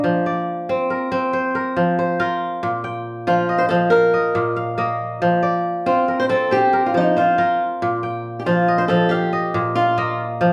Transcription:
Already playing: kora A#3 D#5 F5
0.04 kora F3
0.26 kora D5
0.69 kora C4
0.90 kora A#4
1.12 kora C4
1.33 kora C5
1.55 kora A#4
1.77 kora F3
1.99 kora C5
2.20 kora F4 A#4
2.63 kora A#2
2.84 kora G5
3.27 kora F3, steel-string acoustic guitar F4
3.49 kora D#5
3.58 steel-string acoustic guitar C5
3.69 kora F3, steel-string acoustic guitar A4
3.90 steel-string acoustic guitar A#4, kora F5
4.14 kora D#5
4.35 kora A#2
4.56 kora F5
4.78 kora A#3 D#5
5.22 kora F3
5.43 kora D5
5.86 kora C4, steel-string acoustic guitar F4
6.08 kora A#4
6.20 steel-string acoustic guitar C5
6.29 kora C4, steel-string acoustic guitar A4
6.51 steel-string acoustic guitar G4, kora C5
6.73 kora A#4
6.86 steel-string acoustic guitar F4
6.94 kora F3, steel-string acoustic guitar D#4
7.16 steel-string acoustic guitar F4, kora C5
7.38 kora F4 A#4
7.82 kora A#2
8.03 kora G5
8.40 steel-string acoustic guitar G4
8.46 kora F3, steel-string acoustic guitar F4
8.68 kora D#5
8.78 steel-string acoustic guitar C5
8.88 kora F3, steel-string acoustic guitar A4
9.09 steel-string acoustic guitar G4, kora F5
9.33 kora D#5
9.54 kora A#2
9.75 steel-string acoustic guitar F4, kora F5
9.98 kora A#3 D#5
10.41 kora F3

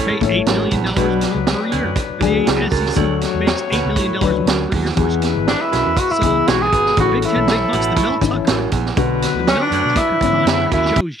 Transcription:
Already playing: baritone saxophone A2, horn section E3 C#4 A4, tenor saxophone C#4
0.10 muted fingered electric bass stroke
0.21 fingered electric bass A1, upright piano A3 E4 C#5, kick, closed hi-hat
0.46 fingered electric bass A1, baritone saxophone F#2, snare, closed hi-hat
0.70 fingered electric bass A#1, baritone saxophone E2, kick, closed hi-hat
0.85 snare
0.95 fingered electric bass B1, baritone saxophone B2, horn section F#3 D4 B4, upright piano F#3 D4 B4, kick, closed hi-hat
1.21 snare, closed hi-hat
1.35 fingered electric bass C#2
1.47 snare, closed hi-hat
1.71 baritone saxophone D2, fingered electric bass D2, closed hi-hat
1.84 fingered electric bass F#2
1.96 kick, closed hi-hat
2.10 muted fingered electric bass stroke
2.21 fingered electric bass D2, upright piano F#3 D4 G#4, kick, closed hi-hat
2.45 fingered electric bass C#2, baritone saxophone E2, snare, closed hi-hat
2.71 fingered electric bass C#2, baritone saxophone F#2, kick, open hi-hat
2.86 snare
2.95 baritone saxophone D2, fingered electric bass D2, upright piano F#3 D4 A4, horn section A3 F#4 C#5, kick, closed hi-hat
3.21 snare, closed hi-hat
3.34 fingered electric bass E2
3.47 snare, closed hi-hat
3.71 fingered electric bass D2, baritone saxophone B2, snare, closed hi-hat
3.85 fingered electric bass C#2
3.96 baritone saxophone A2, kick, closed hi-hat
4.10 muted fingered electric bass stroke
4.21 fingered electric bass D2, upright piano F#3 D4 B4, kick, closed hi-hat
4.46 fingered electric bass D2, baritone saxophone F#2, snare, closed hi-hat
4.71 fingered electric bass D#2, baritone saxophone E2, kick, open hi-hat
4.85 snare
4.95 baritone saxophone E2, fingered electric bass E2, upright piano E3 B3 G#4, horn section G#3 E4 B4, kick, closed hi-hat
5.22 snare, closed hi-hat
5.35 fingered electric bass G#1
5.47 tenor saxophone D4, snare, closed hi-hat
5.61 tenor saxophone E4
5.71 fingered electric bass B1, baritone saxophone F#2, snare, closed hi-hat
5.86 fingered electric bass E2
5.97 tenor saxophone F#4, kick, closed hi-hat
6.11 tenor saxophone E4, muted fingered electric bass stroke
6.22 fingered electric bass C#2, upright piano E3 B3 G#4, kick, closed hi-hat
6.47 fingered electric bass B1, baritone saxophone G#2, tenor saxophone F#4, snare, closed hi-hat
6.61 tenor saxophone G#4
6.72 fingered electric bass G#1, baritone saxophone B2, kick, closed hi-hat
6.86 snare
6.96 fingered electric bass A1, baritone saxophone A2, upright piano E3 C#4 G#4, horn section E3 C#4 A4, tenor saxophone F#4, kick, closed hi-hat
7.05 upright piano A4
7.18 tenor saxophone F#4
7.22 tenor saxophone E4, closed hi-hat
7.36 fingered electric bass B1
7.48 snare, closed hi-hat
7.72 fingered electric bass A1, baritone saxophone B2, closed hi-hat
7.96 baritone saxophone A2, kick, closed hi-hat
8.10 muted fingered electric bass stroke
8.21 fingered electric bass G#1, upright piano E3 C#4 D#4, kick, closed hi-hat
8.29 upright piano E4
8.47 fingered electric bass A1, baritone saxophone F#2, snare, closed hi-hat
8.72 fingered electric bass A#1, baritone saxophone E2, kick, closed hi-hat
8.86 snare
8.96 fingered electric bass B1, baritone saxophone B2, upright piano D3 B3 F#4, horn section F#3 D4 B4, kick, closed hi-hat
9.22 snare, closed hi-hat
9.34 fingered electric bass D2
9.47 tenor saxophone C#4, snare, closed hi-hat
9.61 tenor saxophone D4
9.71 baritone saxophone D2, fingered electric bass F#2, closed hi-hat
9.85 fingered electric bass B2
9.96 tenor saxophone E4, kick, closed hi-hat
10.10 muted fingered electric bass stroke
10.21 fingered electric bass G#2, upright piano D3 B3 C#4, kick, closed hi-hat
10.46 baritone saxophone E2, fingered electric bass F#2, snare, closed hi-hat
10.71 fingered electric bass D#2, baritone saxophone F#2, tenor saxophone E4, kick, closed hi-hat
10.85 snare
10.95 baritone saxophone E2, fingered electric bass E2, upright piano E3 B3, horn section G#3 C#5, kick, closed hi-hat

